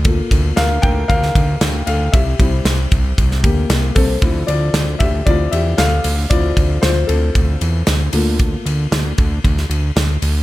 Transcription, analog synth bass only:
X:1
M:4/4
L:1/8
Q:1/4=115
K:Dm
V:1 name="Analog synth bass" clef=bass
D,, D,, D,, D,, D,, D,, D,, D,, | C,, C,, C,, C,, C,, D,, C,, C,, | D,, D,, D,, D,, D,, E,, D,, D,, | D,, D,, D,, D,, D,, E,, D,, D,,- |
D,, D,, D,, D,, D,, D,, D,, D,, |]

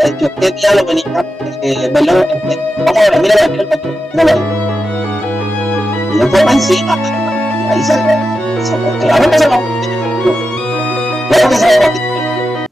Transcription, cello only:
X:1
M:12/8
L:1/8
Q:3/8=57
K:E
V:1 name="Cello" clef=bass
^B,, B,, B,, B,, B,, B,, C, C, C, C, C, C, | G,,3 G,,3 A,,3 A,,3 | ^A,,3 A,,3 B,,3 B,,3 |]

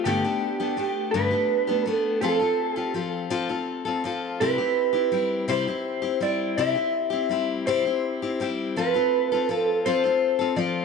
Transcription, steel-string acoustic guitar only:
X:1
M:6/8
L:1/16
Q:3/8=55
K:C
V:1 name="Steel-string acoustic guitar"
[G,,D,A,B,DG] [A,B,DG]2 [A,B,DG] [A,B,DG]2 [G,,D,A,B,DG] [A,B,DG]2 [A,B,DG] [A,B,DG]2 | [F,CFA] [CFA]2 [CFA] [F,CFA]2 [F,CFA] [CFA]2 [CFA] [F,CFA]2 | [C,G,CEG] [CEG]2 [CEG] [G,CEG]2 [C,G,CEG] [CEG]2 [CEG] [G,CEG]2 | [C,G,CEG] [CEG]2 [CEG] [G,CEG]2 [C,G,CEG] [CEG]2 [CEG] [G,CEG]2 |
[F,CFA] [CFA]2 [CFA] [F,CFA]2 [F,CFA] [CFA]2 [CFA] [F,CFA]2 |]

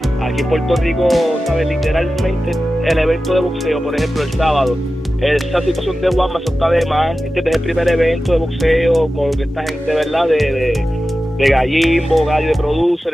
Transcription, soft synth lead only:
X:1
M:6/8
L:1/8
Q:3/8=56
K:Bdor
V:1 name="Soft synth lead"
z f e2 d c | B4 z2 | z3 c A B | c4 z2 |
z3 c A B | A4 z2 |]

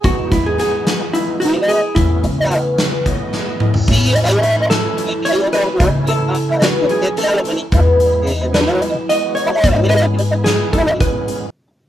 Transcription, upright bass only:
X:1
M:7/8
L:1/8
Q:1/4=110
K:Alyd
V:1 name="Upright bass" clef=bass
E,, E,, z4 z | E,, C,4 z2 | A,,4 z3 | C,4 z3 |
E,,4 z3 | G,,4 z3 |]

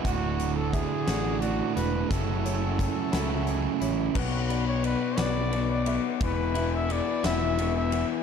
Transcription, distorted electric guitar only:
X:1
M:6/8
L:1/8
Q:3/8=58
K:Bdor
V:1 name="Distorted electric guitar" clef=bass
[D,,A,,D,A,F]3 [D,,A,,D,A,F]3 | [F,,C,F,A,CE]3 [F,,C,F,A,CE]3 | z6 | z6 |]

